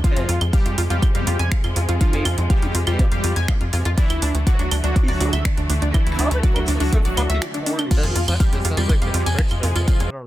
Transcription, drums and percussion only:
0.04 kick loud
0.04 closed hi-hat medium
0.17 closed hi-hat soft
0.29 open hi-hat loud
0.41 closed hi-hat soft
0.41 claves medium
0.53 kick loud
0.53 closed hi-hat medium
0.66 closed hi-hat soft
0.78 open hi-hat loud
0.90 closed hi-hat soft
1.02 kick loud
1.02 closed hi-hat medium
1.02 claves medium
1.15 closed hi-hat soft
1.27 open hi-hat loud
1.39 closed hi-hat soft
1.52 finger snap loud
1.52 kick loud
1.52 closed hi-hat medium
1.64 closed hi-hat soft
1.64 claves medium
1.76 open hi-hat loud
1.89 closed hi-hat soft
2.01 kick loud
2.01 closed hi-hat medium
2.13 closed hi-hat soft
2.25 open hi-hat loud
2.25 claves medium
2.38 closed hi-hat soft
2.50 kick loud
2.50 closed hi-hat medium
2.62 closed hi-hat soft
2.75 open hi-hat loud
2.87 closed hi-hat soft
2.87 claves medium
2.99 kick loud
2.99 closed hi-hat medium
3.12 closed hi-hat soft
3.24 open hi-hat loud
3.36 closed hi-hat soft
3.48 finger snap loud
3.48 kick loud
3.48 closed hi-hat medium
3.48 claves medium
3.61 closed hi-hat soft
3.73 open hi-hat loud
3.85 closed hi-hat soft
3.98 kick loud
3.98 closed hi-hat medium
4.10 closed hi-hat soft
4.10 claves medium
4.22 open hi-hat loud
4.35 closed hi-hat soft
4.47 kick loud
4.47 closed hi-hat medium
4.59 closed hi-hat soft
4.71 open hi-hat loud
4.71 claves medium
4.84 closed hi-hat soft
4.96 kick loud
4.96 closed hi-hat medium
5.08 closed hi-hat soft
5.21 open hi-hat loud
5.33 closed hi-hat soft
5.33 claves medium
5.45 finger snap loud
5.45 kick loud
5.45 closed hi-hat medium
5.57 closed hi-hat soft
5.70 open hi-hat loud
5.82 closed hi-hat soft
5.94 kick loud
5.94 closed hi-hat medium
5.94 claves medium
6.07 closed hi-hat soft
6.19 open hi-hat loud
6.31 closed hi-hat medium
6.43 kick loud
6.43 closed hi-hat medium
6.56 closed hi-hat soft
6.56 claves medium
6.68 open hi-hat loud
6.80 closed hi-hat soft
6.93 kick loud
6.93 closed hi-hat medium
7.05 closed hi-hat soft
7.17 open hi-hat loud
7.17 claves medium
7.30 closed hi-hat soft
7.42 finger snap loud
7.42 closed hi-hat medium
7.54 closed hi-hat soft
7.66 open hi-hat loud
7.79 closed hi-hat soft
7.79 claves medium
7.91 kick loud
7.91 closed hi-hat medium
7.91 tambourine medium
7.91 crash medium
8.03 closed hi-hat soft
8.03 tambourine soft
8.16 open hi-hat loud
8.28 closed hi-hat medium
8.28 tambourine medium
8.28 claves medium
8.40 kick loud
8.40 closed hi-hat medium
8.40 tambourine medium
8.52 closed hi-hat soft
8.52 tambourine soft
8.65 open hi-hat loud
8.77 closed hi-hat soft
8.77 tambourine medium
8.89 kick loud
8.89 closed hi-hat medium
8.89 tambourine medium
8.89 claves soft
9.02 closed hi-hat soft
9.02 tambourine soft
9.14 open hi-hat loud
9.26 closed hi-hat soft
9.26 tambourine medium
9.38 finger snap loud
9.38 kick loud
9.38 closed hi-hat medium
9.38 tambourine medium
9.51 closed hi-hat soft
9.51 tambourine soft
9.51 claves medium
9.63 open hi-hat loud
9.76 closed hi-hat soft
9.76 tambourine medium
9.88 kick loud
9.88 closed hi-hat medium
9.88 tambourine medium
10.00 closed hi-hat soft
10.00 tambourine soft

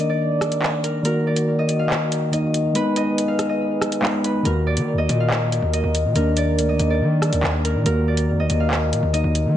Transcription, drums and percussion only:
0.41 cross-stick loud
0.41 closed hi-hat medium
0.52 closed hi-hat medium
0.62 clap loud
0.84 closed hi-hat medium
1.05 closed hi-hat medium
1.36 closed hi-hat medium
1.69 closed hi-hat medium
1.90 clap loud
2.12 closed hi-hat medium
2.33 closed hi-hat medium
2.54 closed hi-hat medium
2.75 closed hi-hat medium
2.96 closed hi-hat medium
3.18 closed hi-hat medium
3.39 cross-stick medium
3.39 closed hi-hat medium
3.81 cross-stick medium
3.81 closed hi-hat medium
3.92 closed hi-hat medium
4.03 clap loud
4.24 closed hi-hat medium
4.45 closed hi-hat medium
4.77 closed hi-hat medium
5.09 closed hi-hat medium
5.30 clap loud
5.52 closed hi-hat medium
5.74 closed hi-hat medium
5.95 closed hi-hat medium
6.16 closed hi-hat medium
6.37 closed hi-hat medium
6.59 closed hi-hat medium
6.79 closed hi-hat medium
7.22 cross-stick medium
7.22 closed hi-hat medium
7.33 closed hi-hat medium
7.43 clap loud
7.65 closed hi-hat medium
7.86 closed hi-hat medium
8.17 closed hi-hat medium
8.50 closed hi-hat medium
8.71 clap loud
8.93 closed hi-hat medium
9.14 closed hi-hat medium
9.35 closed hi-hat medium

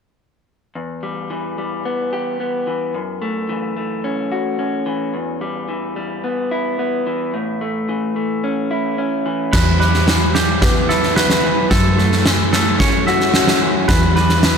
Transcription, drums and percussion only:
9.53 kick medium
9.53 snare medium
9.53 crash medium
9.81 snare soft
9.94 snare soft
10.08 snare medium
10.35 snare medium
10.62 kick medium
10.62 snare medium
10.90 snare soft
11.03 snare soft
11.16 snare medium
11.30 snare medium
11.71 kick medium
11.71 snare medium
11.99 snare soft
12.12 snare soft
12.26 snare medium
12.53 snare medium
12.80 kick medium
12.80 snare medium
13.07 snare soft
13.20 snare soft
13.34 snare medium
13.47 snare medium
13.89 kick medium
13.89 snare medium
14.16 snare soft
14.29 snare soft
14.43 snare medium

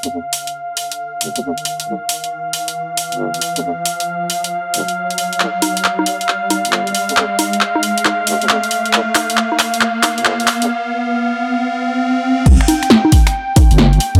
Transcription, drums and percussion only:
0.03 closed hi-hat medium
0.33 open hi-hat loud
0.47 closed hi-hat medium
0.77 open hi-hat medium
0.92 closed hi-hat medium
1.21 open hi-hat medium
1.36 closed hi-hat medium
1.58 closed hi-hat soft
1.65 open hi-hat medium
1.80 closed hi-hat medium
2.09 open hi-hat loud
2.24 closed hi-hat medium
2.53 open hi-hat medium
2.68 closed hi-hat medium
2.97 open hi-hat medium
3.12 closed hi-hat medium
3.34 closed hi-hat soft
3.41 open hi-hat medium
3.56 closed hi-hat medium
3.85 open hi-hat loud
4.00 closed hi-hat medium
4.30 open hi-hat medium
4.44 closed hi-hat medium
4.74 open hi-hat medium
4.88 closed hi-hat medium
5.10 closed hi-hat soft
5.18 open hi-hat medium
5.33 closed hi-hat medium
5.40 clap soft
5.62 open hi-hat loud
5.62 high conga medium
5.77 closed hi-hat medium
5.84 clap soft
5.99 high conga medium
6.06 open hi-hat medium
6.21 closed hi-hat medium
6.28 clap soft
6.50 open hi-hat medium
6.50 high conga medium
6.65 closed hi-hat medium
6.72 clap medium
6.87 closed hi-hat soft
6.95 open hi-hat medium
7.09 closed hi-hat medium
7.17 clap medium
7.39 open hi-hat loud
7.39 high conga medium
7.53 closed hi-hat medium
7.61 clap medium
7.75 high conga medium
7.83 open hi-hat medium
7.98 closed hi-hat medium
8.05 clap medium
8.05 high conga medium
8.27 open hi-hat loud
8.42 closed hi-hat medium
8.49 clap medium
8.63 closed hi-hat medium
8.71 open hi-hat medium
8.86 closed hi-hat medium
8.93 clap medium
9.15 clap medium
9.15 open hi-hat loud
9.15 high conga medium
9.30 closed hi-hat medium
9.37 clap medium
9.52 high conga medium
9.59 clap medium
9.59 open hi-hat medium
9.74 closed hi-hat medium
9.81 clap medium
10.03 clap medium
10.03 open hi-hat loud
10.03 high conga medium
10.18 closed hi-hat medium
10.25 clap medium
10.40 closed hi-hat medium
10.47 clap medium
10.47 open hi-hat medium
10.62 closed hi-hat medium
12.46 kick loud
12.46 crash loud
12.61 finger snap medium
12.68 open hi-hat loud
12.68 high conga medium
12.83 finger snap soft
12.83 closed hi-hat medium
12.90 snare loud
13.05 high conga medium
13.12 kick medium
13.12 open hi-hat loud
13.27 finger snap medium
13.27 closed hi-hat medium
13.56 kick loud
13.56 open hi-hat loud
13.56 high conga medium
13.71 closed hi-hat medium
13.78 snare loud
13.93 closed hi-hat soft
14.00 open hi-hat loud
14.15 closed hi-hat medium

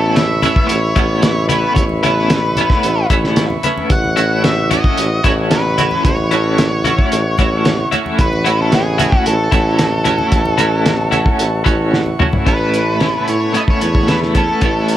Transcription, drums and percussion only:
0.16 snare loud
0.16 closed hi-hat medium
0.42 closed hi-hat medium
0.42 high conga medium
0.42 low conga medium
0.56 kick medium
0.69 closed hi-hat medium
0.96 kick medium
0.96 closed hi-hat medium
0.96 high conga medium
1.22 snare loud
1.22 closed hi-hat medium
1.49 closed hi-hat medium
1.49 low conga medium
1.76 kick loud
1.76 closed hi-hat medium
1.76 low conga medium
1.89 high conga medium
2.03 closed hi-hat medium
2.03 low conga medium
2.30 snare loud
2.30 closed hi-hat medium
2.56 closed hi-hat medium
2.56 low conga medium
2.70 kick medium
2.70 snare soft
2.83 closed hi-hat medium
3.10 kick medium
3.10 closed hi-hat medium
3.10 high conga medium
3.24 snare soft
3.36 snare loud
3.36 closed hi-hat medium
3.50 high conga medium
3.63 closed hi-hat medium
3.63 low conga medium
3.78 high conga medium
3.90 kick loud
3.90 closed hi-hat medium
3.90 low conga medium
4.05 high conga medium
4.17 closed hi-hat medium
4.44 snare loud
4.44 closed hi-hat medium
4.71 closed hi-hat medium
4.71 high conga medium
4.71 low conga medium
4.84 kick medium
4.98 closed hi-hat medium
5.24 kick medium
5.24 closed hi-hat medium
5.24 high conga medium
5.51 snare loud
5.51 closed hi-hat medium
5.78 closed hi-hat medium
5.78 low conga medium
5.91 high conga medium
6.05 kick loud
6.05 closed hi-hat medium
6.05 low conga medium
6.17 high conga medium
6.31 closed hi-hat medium
6.58 snare loud
6.58 closed hi-hat medium
6.84 closed hi-hat medium
6.84 high conga medium
6.84 low conga medium
6.99 kick medium
7.12 closed hi-hat medium
7.38 kick medium
7.38 closed hi-hat medium
7.38 high conga medium
7.65 snare loud
7.65 closed hi-hat medium
7.92 closed hi-hat medium
7.92 low conga medium
8.06 high conga medium
8.19 kick loud
8.19 closed hi-hat medium
8.19 low conga medium
8.33 high conga medium
8.46 closed hi-hat medium
8.72 snare loud
8.72 closed hi-hat medium
8.99 closed hi-hat medium
8.99 high conga medium
8.99 low conga medium
9.12 kick medium
9.26 closed hi-hat medium
9.52 kick medium
9.52 closed hi-hat medium
9.52 high conga medium
9.79 snare loud
9.79 closed hi-hat medium
10.05 closed hi-hat medium
10.05 low conga medium
10.19 high conga medium
10.32 kick loud
10.32 closed hi-hat medium
10.32 low conga medium
10.45 high conga medium
10.58 closed hi-hat medium
10.58 low conga medium
10.86 snare loud
10.86 closed hi-hat medium
11.12 closed hi-hat medium
11.12 high conga medium
11.12 low conga medium
11.26 kick medium
11.39 closed hi-hat medium
11.66 kick medium
11.66 closed hi-hat medium
11.66 high conga medium
11.93 snare medium
12.06 high conga medium
12.19 mid tom medium
12.19 low conga medium
12.33 floor tom medium
12.33 high conga medium
12.47 kick loud
12.47 closed hi-hat medium
12.74 closed hi-hat medium
13.00 snare loud
13.00 closed hi-hat medium
13.28 closed hi-hat medium
13.54 closed hi-hat medium
13.68 kick medium
13.81 closed hi-hat medium
13.95 kick medium
14.08 snare loud
14.08 closed hi-hat medium
14.22 snare soft
14.35 kick medium
14.35 closed hi-hat medium
14.61 kick loud
14.61 closed hi-hat medium
14.88 closed hi-hat medium

